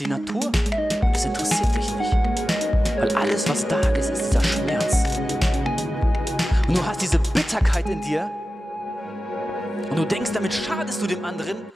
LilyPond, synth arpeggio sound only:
\new Staff \with { instrumentName = "Synth arpeggio sound" } { \time 4/4 \key gis \minor \tempo 4 = 123 gis16 dis'16 gis16 ais16 gis'16 gis16 dis'16 gis16 ais16 gis'16 gis16 dis'16 gis16 ais16 gis'16 gis16 | dis'16 gis16 ais16 gis'16 gis16 dis'16 gis16 ais16 gis'16 gis16 dis'16 gis16 ais16 gis'16 gis16 dis'16 | cis'16 dis'16 cis''16 cis'16 gis'16 cis'16 dis'16 cis''16 cis'16 gis'16 cis'16 dis'16 cis''16 cis'16 ais16 dis16 | r1 |
gis8 r2. r8 | r1 | }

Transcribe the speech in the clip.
die Natur und es interessiert dich nicht. Weil alles, was da ist, ist dieser Schmerz. Und du hast diese Bitterkeit in dir und du denkst, damit schadest du dem anderen,